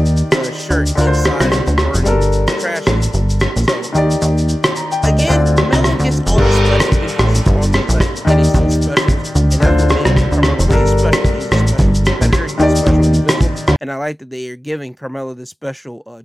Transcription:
Already playing: analog synth bass D#2, grand piano D#3 D#4 G4 D5
0.06 shaker
0.17 shaker
0.32 cross-stick, shaker
0.44 shaker
0.60 shaker
0.70 analog synth bass D2, shaker
0.86 shaker
0.95 analog synth bass D2, grand piano D3 D4 F4, shaker
1.00 grand piano A#4
1.07 grand piano C5
1.14 shaker
1.24 cross-stick, shaker
1.40 analog synth bass C2, cross-stick, shaker
1.52 cross-stick, shaker
1.67 analog synth bass D2, shaker
1.78 cross-stick, shaker
1.94 analog synth bass F1, shaker
2.03 analog synth bass G1, grand piano G3 D4 A4, shaker
2.08 grand piano A#4
2.22 shaker
2.33 shaker
2.48 cross-stick, shaker
2.60 shaker
2.76 shaker
2.87 analog synth bass A1, cross-stick, shaker
3.02 shaker
3.14 analog synth bass G1, shaker
3.30 shaker
3.40 cross-stick, shaker
3.56 analog synth bass A#1, shaker
3.68 cross-stick, shaker
3.83 shaker
3.92 analog synth bass D#2, grand piano D#3 D#4 G4, shaker
3.97 grand piano D5
4.11 shaker
4.22 analog synth bass D#2, shaker
4.38 shaker
4.49 shaker
4.64 cross-stick, shaker
4.76 grand piano A#5, shaker
4.92 grand piano G5, shaker
5.03 analog synth bass D2, grand piano D#5, shaker
5.19 grand piano D5, shaker
5.27 analog synth bass D2, grand piano D3 C4 F4, shaker
5.32 grand piano D5
5.46 shaker
5.57 cross-stick, shaker
5.73 analog synth bass C2, cross-stick, shaker
5.84 cross-stick, shaker
6.00 analog synth bass D2, shaker
6.11 shaker
6.27 analog synth bass F1, shaker
6.36 analog synth bass G1, grand piano G3 D4 A4, kick, crash
6.41 grand piano A#4
6.54 shaker
6.65 shaker
6.80 cross-stick, shaker
6.92 kick, shaker
7.08 shaker
7.19 analog synth bass A1, cross-stick, shaker
7.35 shaker
7.46 analog synth bass G1, kick, shaker
7.62 shaker
7.73 cross-stick, shaker
7.89 analog synth bass A#1, shaker
8.00 kick, cross-stick, shaker
8.16 shaker
8.25 analog synth bass D#2, grand piano D#3 D#4 G4, shaker
8.30 grand piano D5
8.44 shaker
8.54 analog synth bass D#2, kick, shaker
8.71 shaker
8.82 shaker
8.97 cross-stick, shaker
9.08 kick, shaker
9.24 shaker
9.35 analog synth bass D2, shaker
9.51 shaker
9.60 analog synth bass D2, grand piano D3 D4 F4, kick, shaker
9.65 grand piano C5
9.79 shaker
9.89 cross-stick, shaker
10.05 analog synth bass C2, cross-stick, shaker
10.17 kick, cross-stick, shaker
10.32 analog synth bass D2, shaker
10.43 cross-stick, shaker
10.59 analog synth bass F1, shaker
10.68 analog synth bass G1, grand piano G3 D4 A4, kick, shaker
10.73 grand piano A#4
10.87 shaker
10.98 shaker
11.13 cross-stick, shaker
11.25 kick, shaker
11.40 shaker
11.51 analog synth bass A1, cross-stick, shaker
11.67 shaker
11.79 analog synth bass G1, kick, shaker
11.95 shaker
12.06 cross-stick, shaker
12.21 analog synth bass A#1, shaker
12.33 kick, cross-stick, shaker
12.48 shaker
12.58 analog synth bass D#2, grand piano D#3 D#4 G4, shaker
12.63 grand piano D5
12.76 shaker
12.87 analog synth bass D#2, kick, shaker
13.03 shaker
13.14 shaker
13.29 cross-stick, shaker
13.41 kick, shaker
13.57 shaker
13.68 analog synth bass D2, cross-stick, shaker

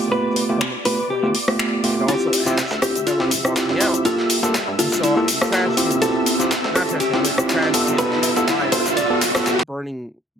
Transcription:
Already playing: analog synth pad D5 D6
0.11 tine electric piano A3 B3 F4 G4, hollow-body jazz guitar B4
0.36 open hi-hat
0.49 tine electric piano A3 B3 F4 G4
0.61 finger snap
0.85 tine electric piano A3 B3 F4 G4, hollow-body jazz guitar B4, open hi-hat
1.10 hollow-body jazz guitar G4
1.23 tine electric piano A3 B3 F4 G4
1.35 open hi-hat
1.48 tine electric piano A3 B3 F4 G4, cross-stick, open hi-hat
1.59 finger snap
1.83 tine electric piano A3 B3 F4 G4, open hi-hat
2.08 analog synth bass D2, tine electric piano C4 E4 F4 G4, hollow-body jazz guitar G4, analog synth pad E5 E6, closed hi-hat, ride, riser, shaker
2.33 open hi-hat, ride, shaker
2.46 analog synth bass A1, tine electric piano C4 E4 F4 G4, snare, closed hi-hat, shaker
2.57 snare, closed hi-hat, ride, shaker
2.71 analog synth bass D2, snare
2.82 analog synth bass D2, tine electric piano C4 E4 F4 G4, hollow-body jazz guitar G4, cross-stick, open hi-hat, ride, shaker
2.95 analog synth bass D2, closed hi-hat, shaker
3.07 hollow-body jazz guitar F4, closed hi-hat, ride, shaker
3.20 tine electric piano C4 E4 F4 G4, snare
3.31 analog synth bass D1, open hi-hat, ride, shaker
3.44 tine electric piano C4 E4 F4 G4, cross-stick, closed hi-hat, shaker
3.56 snare, closed hi-hat, ride, shaker
3.69 analog synth bass G2, snare
3.80 tine electric piano C4 E4 F4 G4, open hi-hat, ride, shaker
3.94 analog synth bass D1, closed hi-hat, shaker
4.05 analog synth bass G2, tine electric piano A#3 F4 G4 A4, hollow-body jazz guitar F4, closed hi-hat, ride, shaker
4.18 snare
4.30 open hi-hat, ride, shaker
4.43 analog synth bass D2, tine electric piano A#3 F4 G4 A4, snare, closed hi-hat, shaker
4.54 snare, closed hi-hat, ride, shaker
4.68 analog synth bass G2
4.78 analog synth bass G2, tine electric piano A#3 F4 G4 A4, hollow-body jazz guitar F4, open hi-hat, ride, shaker
4.92 analog synth bass G2, snare, closed hi-hat, shaker
5.03 hollow-body jazz guitar E4, closed hi-hat, ride, shaker
5.17 tine electric piano A#3 F4 G4 A4
5.28 analog synth bass G1, open hi-hat, ride, shaker
5.41 tine electric piano A#3 F4 G4 A4, cross-stick, snare, open hi-hat, shaker
5.53 snare, closed hi-hat, ride, shaker
5.66 analog synth bass C3
5.77 tine electric piano C4 E4 F4 G4, open hi-hat, ride, shaker
5.91 analog synth bass D1, closed hi-hat, ride, shaker
6.01 analog synth bass D2, tine electric piano C4 E4 F4 G4, hollow-body jazz guitar A4, closed hi-hat, ride, shaker
6.26 open hi-hat, ride, shaker
6.39 analog synth bass A1, tine electric piano C4 E4 F4 G4, snare, closed hi-hat, shaker
6.51 snare, closed hi-hat, ride, shaker
6.64 analog synth bass D2, snare
6.75 analog synth bass D2, tine electric piano C4 E4 F4 G4, hollow-body jazz guitar A4, cross-stick, open hi-hat, ride, shaker
6.89 analog synth bass D2, closed hi-hat, shaker
7.00 hollow-body jazz guitar G4, closed hi-hat, ride, shaker
7.13 tine electric piano C4 E4 F4 G4, snare
7.25 analog synth bass D1, open hi-hat, ride, shaker
7.38 tine electric piano C4 E4 F4 G4, cross-stick, closed hi-hat, shaker
7.49 snare, closed hi-hat, ride, shaker
7.63 analog synth bass G2, snare
7.74 tine electric piano B3 F4 G4 A4, open hi-hat, ride, shaker
7.87 analog synth bass G1, closed hi-hat, shaker
7.98 analog synth bass G2, tine electric piano B3 F4 G4 A4, hollow-body jazz guitar B4, closed hi-hat, ride, shaker
8.12 snare
8.23 open hi-hat, ride, shaker
8.36 analog synth bass D2, tine electric piano B3 F4 G4 A4, snare, closed hi-hat, shaker
8.48 snare, closed hi-hat, ride, shaker
8.61 analog synth bass G2
8.72 analog synth bass G2, tine electric piano B3 F4 G4 A4, hollow-body jazz guitar C5, open hi-hat, ride, shaker
8.86 analog synth bass G2, snare, closed hi-hat, shaker
8.97 hollow-body jazz guitar D5, closed hi-hat, ride, shaker
9.10 tine electric piano B3 F4 G4 A4
9.21 analog synth bass G1, snare, open hi-hat, ride, shaker
9.34 tine electric piano B3 F4 G4 A4, cross-stick, snare, open hi-hat, ride, shaker
9.46 snare, closed hi-hat, ride, shaker
9.59 analog synth bass B2, snare, ride

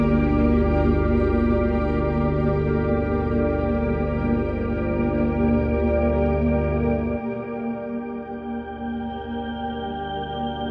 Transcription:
Already playing: synth drone G1 D2, ambient pad A#3 G4 D5, synth texture D5
7.19 synth drone G1 D2, ambient pad A#3, synth texture G5
7.69 ambient pad G4
8.55 ambient pad D5

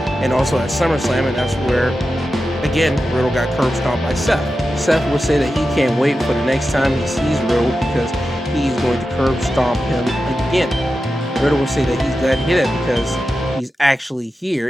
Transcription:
Already playing: overdriven electric guitar D3 G3 A#3 D4, ambient pad F4 A#4 G5 A5
0.07 fingered electric bass G1, clean electric guitar A5, kick
0.37 fingered electric bass F1, overdriven electric guitar G2 D3 G3 A#3 D4, kick, crash
0.72 fingered electric bass D2, overdriven electric guitar G3 A#3 D4
1.03 fingered electric bass G1, overdriven electric guitar D3 G3 A#3 D4, snare, tambourine, crash
1.36 fingered electric bass G1, overdriven electric guitar G3 A#3 D4, clean electric guitar G5
1.52 kick
1.68 fingered electric bass F1, overdriven electric guitar F2 C3 F3 A3 C4, ambient pad C5 E5, clean electric guitar C5, kick, crash
2.00 fingered electric bass F1, overdriven electric guitar F3 A3 C4, kick
2.17 snare
2.32 fingered electric bass F1, overdriven electric guitar C3 F3 A3 C4, snare, tambourine, crash
2.65 fingered electric bass F1, kick
2.82 snare
2.97 fingered electric bass F1, overdriven electric guitar F2 C3 F3 A3 C4, kick, crash
3.29 fingered electric bass A1, overdriven electric guitar F3 A3 C4
3.62 fingered electric bass C2, overdriven electric guitar C3 F3 A3 C4, snare, tambourine, crash
3.93 fingered electric bass E2, overdriven electric guitar F3 A3 C4
4.11 kick
4.26 fingered electric bass D2, overdriven electric guitar D3 A3 D4 F4, ambient pad F4 D5 E5 A5, clean electric guitar D5, kick, ride
4.59 fingered electric bass D2, kick, ride, tambourine
4.76 snare
4.91 fingered electric bass C2, overdriven electric guitar D3 A3 D4 F4, clean electric guitar E5, snare, ride, tambourine
5.07 tambourine
5.23 fingered electric bass C2, overdriven electric guitar A3 D4 F4, kick, ride, tambourine
5.39 snare
5.55 fingered electric bass D2, overdriven electric guitar D3 A3 D4 F4, clean electric guitar D5, kick, ride
5.87 fingered electric bass C3, overdriven electric guitar A3 D4 F4, ride, tambourine
6.04 tambourine
6.20 fingered electric bass D2, overdriven electric guitar D3 A3 D4 F4, clean electric guitar D5, snare, ride, tambourine
6.52 fingered electric bass D2, overdriven electric guitar A3 D4 F4, ride, tambourine
6.69 kick, tambourine
6.85 fingered electric bass F1, overdriven electric guitar F3 A3 C4 F4, clean electric guitar C5, ambient pad C5 G5, kick, ride
7.17 fingered electric bass F1, clean electric guitar E5, kick, ride, tambourine
7.33 snare
7.49 fingered electric bass D2, overdriven electric guitar F3 A3 C4 F4, clean electric guitar F5, snare, ride, tambourine
7.66 tambourine
7.82 fingered electric bass D2, overdriven electric guitar A3 C4 F4, clean electric guitar A5, kick, ride, tambourine
7.98 snare
8.14 fingered electric bass F1, overdriven electric guitar F3 A3 C4 F4, kick, ride
8.45 fingered electric bass D2, overdriven electric guitar A3 C4 F4, ride, tambourine
8.63 tambourine
8.78 fingered electric bass F1, overdriven electric guitar F3 A3 C4 F4, snare, ride, tambourine
9.10 fingered electric bass F1, overdriven electric guitar A3 C4 F4, ride, tambourine
9.27 kick, tambourine
9.42 fingered electric bass C2, overdriven electric guitar C3 E3 G3 C4 E4, ambient pad E4 C5 G5 C6, clean electric guitar G5, kick, ride
9.75 fingered electric bass C2, kick, ride, tambourine
9.91 snare
10.06 fingered electric bass A#1, overdriven electric guitar E3 G3 C4 E4, clean electric guitar A5, snare, ride, tambourine
10.24 tambourine
10.38 fingered electric bass A#1, overdriven electric guitar G3 C4 E4, kick, ride, tambourine
10.55 snare
10.70 fingered electric bass C2, overdriven electric guitar C3 E3 G3 C4 E4, clean electric guitar G5, kick, ride
11.03 fingered electric bass A#2, overdriven electric guitar G3 C4 E4, ride, tambourine
11.21 tambourine
11.36 fingered electric bass C2, overdriven electric guitar E3 G3 C4 E4, clean electric guitar G5, snare, ride, tambourine
11.67 fingered electric bass C2, overdriven electric guitar G3 C4 E4, ride, tambourine
11.84 kick, tambourine
12.00 fingered electric bass C2, overdriven electric guitar C3 E3 G3 C4 E4, clean electric guitar E5, kick, ride, tambourine
12.32 fingered electric bass C2, clean electric guitar G5, kick, ride, tambourine
12.48 snare, tambourine
12.64 fingered electric bass A#1, overdriven electric guitar E3 G3 C4 E4, clean electric guitar A5, snare, ride, tambourine
12.81 tambourine
12.96 fingered electric bass A#1, overdriven electric guitar G3 C4 E4, clean electric guitar C6, kick, ride, tambourine
13.13 snare, tambourine
13.28 fingered electric bass C2, overdriven electric guitar C3 E3 G3 C4 E4, kick, ride
13.45 tambourine

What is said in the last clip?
and also at SummerSlam, and that's where, again, Riddle got curb stomped by Seth. Seth will say that he can't wait for the next time he sees Riddle because he is going to curb stomp him again. Riddle will say that he's glad to hear that because he's actually here.